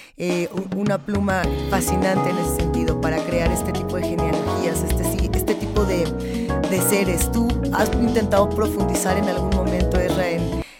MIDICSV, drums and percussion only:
0, 0, Header, 1, 2, 480
1, 0, Start_track
1, 0, Tempo, 576923
1, 1198, Time_signature, 4, 2, 24, 8
1, 8837, End_track
2, 0, Start_track
2, 0, Title_t, "Drums"
2, 247, Note_on_c, 9, 38, 58
2, 330, Note_off_c, 9, 38, 0
2, 478, Note_on_c, 9, 48, 69
2, 561, Note_off_c, 9, 48, 0
2, 599, Note_on_c, 9, 48, 69
2, 682, Note_off_c, 9, 48, 0
2, 719, Note_on_c, 9, 47, 85
2, 802, Note_off_c, 9, 47, 0
2, 956, Note_on_c, 9, 43, 89
2, 1039, Note_off_c, 9, 43, 0
2, 1078, Note_on_c, 9, 43, 88
2, 1161, Note_off_c, 9, 43, 0
2, 1196, Note_on_c, 9, 49, 82
2, 1197, Note_on_c, 9, 36, 105
2, 1279, Note_off_c, 9, 49, 0
2, 1281, Note_off_c, 9, 36, 0
2, 1320, Note_on_c, 9, 42, 44
2, 1403, Note_off_c, 9, 42, 0
2, 1434, Note_on_c, 9, 42, 72
2, 1517, Note_off_c, 9, 42, 0
2, 1557, Note_on_c, 9, 42, 50
2, 1640, Note_off_c, 9, 42, 0
2, 1683, Note_on_c, 9, 38, 103
2, 1766, Note_off_c, 9, 38, 0
2, 1793, Note_on_c, 9, 42, 48
2, 1800, Note_on_c, 9, 38, 33
2, 1876, Note_off_c, 9, 42, 0
2, 1883, Note_off_c, 9, 38, 0
2, 1910, Note_on_c, 9, 46, 72
2, 1993, Note_off_c, 9, 46, 0
2, 2034, Note_on_c, 9, 42, 53
2, 2117, Note_off_c, 9, 42, 0
2, 2159, Note_on_c, 9, 36, 86
2, 2159, Note_on_c, 9, 42, 93
2, 2242, Note_off_c, 9, 36, 0
2, 2242, Note_off_c, 9, 42, 0
2, 2279, Note_on_c, 9, 42, 53
2, 2362, Note_off_c, 9, 42, 0
2, 2397, Note_on_c, 9, 36, 93
2, 2397, Note_on_c, 9, 42, 62
2, 2480, Note_off_c, 9, 36, 0
2, 2480, Note_off_c, 9, 42, 0
2, 2519, Note_on_c, 9, 42, 58
2, 2603, Note_off_c, 9, 42, 0
2, 2642, Note_on_c, 9, 38, 97
2, 2725, Note_off_c, 9, 38, 0
2, 2756, Note_on_c, 9, 42, 52
2, 2839, Note_off_c, 9, 42, 0
2, 2876, Note_on_c, 9, 46, 66
2, 2878, Note_on_c, 9, 36, 99
2, 2959, Note_off_c, 9, 46, 0
2, 2961, Note_off_c, 9, 36, 0
2, 2997, Note_on_c, 9, 42, 45
2, 3081, Note_off_c, 9, 42, 0
2, 3118, Note_on_c, 9, 42, 97
2, 3201, Note_off_c, 9, 42, 0
2, 3240, Note_on_c, 9, 42, 49
2, 3324, Note_off_c, 9, 42, 0
2, 3358, Note_on_c, 9, 42, 66
2, 3442, Note_off_c, 9, 42, 0
2, 3482, Note_on_c, 9, 42, 52
2, 3565, Note_off_c, 9, 42, 0
2, 3605, Note_on_c, 9, 38, 102
2, 3688, Note_off_c, 9, 38, 0
2, 3720, Note_on_c, 9, 42, 44
2, 3728, Note_on_c, 9, 38, 31
2, 3803, Note_off_c, 9, 42, 0
2, 3811, Note_off_c, 9, 38, 0
2, 3838, Note_on_c, 9, 46, 77
2, 3921, Note_off_c, 9, 46, 0
2, 3955, Note_on_c, 9, 42, 58
2, 4038, Note_off_c, 9, 42, 0
2, 4079, Note_on_c, 9, 36, 90
2, 4080, Note_on_c, 9, 42, 93
2, 4163, Note_off_c, 9, 36, 0
2, 4163, Note_off_c, 9, 42, 0
2, 4198, Note_on_c, 9, 42, 52
2, 4202, Note_on_c, 9, 38, 31
2, 4281, Note_off_c, 9, 42, 0
2, 4285, Note_off_c, 9, 38, 0
2, 4315, Note_on_c, 9, 42, 64
2, 4316, Note_on_c, 9, 36, 93
2, 4398, Note_off_c, 9, 42, 0
2, 4399, Note_off_c, 9, 36, 0
2, 4439, Note_on_c, 9, 36, 101
2, 4439, Note_on_c, 9, 42, 58
2, 4522, Note_off_c, 9, 42, 0
2, 4523, Note_off_c, 9, 36, 0
2, 4560, Note_on_c, 9, 38, 106
2, 4643, Note_off_c, 9, 38, 0
2, 4670, Note_on_c, 9, 42, 48
2, 4679, Note_on_c, 9, 38, 33
2, 4753, Note_off_c, 9, 42, 0
2, 4762, Note_off_c, 9, 38, 0
2, 4794, Note_on_c, 9, 46, 73
2, 4796, Note_on_c, 9, 36, 102
2, 4877, Note_off_c, 9, 46, 0
2, 4879, Note_off_c, 9, 36, 0
2, 4916, Note_on_c, 9, 42, 48
2, 4999, Note_off_c, 9, 42, 0
2, 5037, Note_on_c, 9, 42, 94
2, 5120, Note_off_c, 9, 42, 0
2, 5159, Note_on_c, 9, 42, 48
2, 5243, Note_off_c, 9, 42, 0
2, 5275, Note_on_c, 9, 42, 65
2, 5359, Note_off_c, 9, 42, 0
2, 5398, Note_on_c, 9, 42, 48
2, 5481, Note_off_c, 9, 42, 0
2, 5521, Note_on_c, 9, 38, 110
2, 5605, Note_off_c, 9, 38, 0
2, 5633, Note_on_c, 9, 42, 44
2, 5717, Note_off_c, 9, 42, 0
2, 5753, Note_on_c, 9, 46, 72
2, 5836, Note_off_c, 9, 46, 0
2, 5873, Note_on_c, 9, 42, 52
2, 5956, Note_off_c, 9, 42, 0
2, 5997, Note_on_c, 9, 42, 89
2, 5999, Note_on_c, 9, 36, 90
2, 6080, Note_off_c, 9, 42, 0
2, 6082, Note_off_c, 9, 36, 0
2, 6120, Note_on_c, 9, 42, 48
2, 6203, Note_off_c, 9, 42, 0
2, 6238, Note_on_c, 9, 36, 89
2, 6240, Note_on_c, 9, 42, 67
2, 6321, Note_off_c, 9, 36, 0
2, 6323, Note_off_c, 9, 42, 0
2, 6362, Note_on_c, 9, 42, 57
2, 6446, Note_off_c, 9, 42, 0
2, 6481, Note_on_c, 9, 38, 106
2, 6565, Note_off_c, 9, 38, 0
2, 6595, Note_on_c, 9, 42, 53
2, 6596, Note_on_c, 9, 36, 85
2, 6678, Note_off_c, 9, 42, 0
2, 6679, Note_off_c, 9, 36, 0
2, 6718, Note_on_c, 9, 46, 76
2, 6802, Note_off_c, 9, 46, 0
2, 6838, Note_on_c, 9, 42, 44
2, 6922, Note_off_c, 9, 42, 0
2, 6962, Note_on_c, 9, 42, 96
2, 7045, Note_off_c, 9, 42, 0
2, 7081, Note_on_c, 9, 42, 44
2, 7164, Note_off_c, 9, 42, 0
2, 7197, Note_on_c, 9, 42, 71
2, 7280, Note_off_c, 9, 42, 0
2, 7320, Note_on_c, 9, 42, 50
2, 7403, Note_off_c, 9, 42, 0
2, 7445, Note_on_c, 9, 38, 103
2, 7528, Note_off_c, 9, 38, 0
2, 7557, Note_on_c, 9, 42, 42
2, 7565, Note_on_c, 9, 38, 33
2, 7641, Note_off_c, 9, 42, 0
2, 7648, Note_off_c, 9, 38, 0
2, 7679, Note_on_c, 9, 46, 75
2, 7762, Note_off_c, 9, 46, 0
2, 7800, Note_on_c, 9, 42, 54
2, 7884, Note_off_c, 9, 42, 0
2, 7921, Note_on_c, 9, 36, 96
2, 7924, Note_on_c, 9, 42, 89
2, 8004, Note_off_c, 9, 36, 0
2, 8008, Note_off_c, 9, 42, 0
2, 8044, Note_on_c, 9, 42, 48
2, 8047, Note_on_c, 9, 38, 33
2, 8127, Note_off_c, 9, 42, 0
2, 8130, Note_off_c, 9, 38, 0
2, 8157, Note_on_c, 9, 36, 92
2, 8157, Note_on_c, 9, 42, 62
2, 8240, Note_off_c, 9, 36, 0
2, 8240, Note_off_c, 9, 42, 0
2, 8280, Note_on_c, 9, 36, 101
2, 8280, Note_on_c, 9, 42, 61
2, 8363, Note_off_c, 9, 36, 0
2, 8363, Note_off_c, 9, 42, 0
2, 8402, Note_on_c, 9, 38, 97
2, 8485, Note_off_c, 9, 38, 0
2, 8513, Note_on_c, 9, 42, 49
2, 8522, Note_on_c, 9, 38, 32
2, 8597, Note_off_c, 9, 42, 0
2, 8605, Note_off_c, 9, 38, 0
2, 8635, Note_on_c, 9, 46, 67
2, 8718, Note_off_c, 9, 46, 0
2, 8755, Note_on_c, 9, 42, 45
2, 8837, Note_off_c, 9, 42, 0
2, 8837, End_track
0, 0, End_of_file